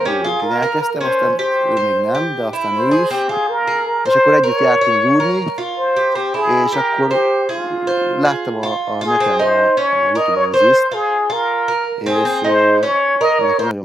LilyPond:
<<
  \new Staff \with { instrumentName = "Muted trumpet" } { \time 4/4 \key f \minor \tempo 4 = 157 g'8 aes'8 bes'4 bes'8 c''4 c''8~ | c''2 r4 c''4 | g'8 aes'8 bes'4 bes'8 c''4 des''8~ | des''2~ des''8 r8 c''4 |
g'8 aes'4 bes'4 g'4 f'8~ | f'2. r8 aes'8~ | \key aes \major aes'8 c''4 des''4 ees''8 des''8 c''8~ | c''8 aes'4 bes'4. r8 aes'8~ |
aes'8 c''4 des''4 ees''8 des''8 bes'8 | }
  \new Staff \with { instrumentName = "Cuban tres" } { \time 4/4 \key f \minor des'8 f'4 bes'4 des'4 g'8~ | g'8 c''4 g'4 e'4 aes'8 | c'8 f'4 aes'4 c''4 bes'8~ | bes'8 des''4 bes'4 f'4 g'8 |
c'8 e'4 g'4 c''4 aes'8~ | aes'8 c''4 aes'4 f'4 f'8 | \key aes \major c'8 ees'4 des'4 bes'4 c''8~ | c''8 f'4 f'4 bes'4 c'8 |
c'8 ees'4 des'4 bes'4 c''8 | }
>>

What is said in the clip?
gyúrunk. Én elkezdtem, aztán ő még nem, de aztán ő is, és akkor együtt jártunk gyúrni, és akkor láttam a, a neten, a, a Youtube-on Ziszt, és ő, nekem nagyon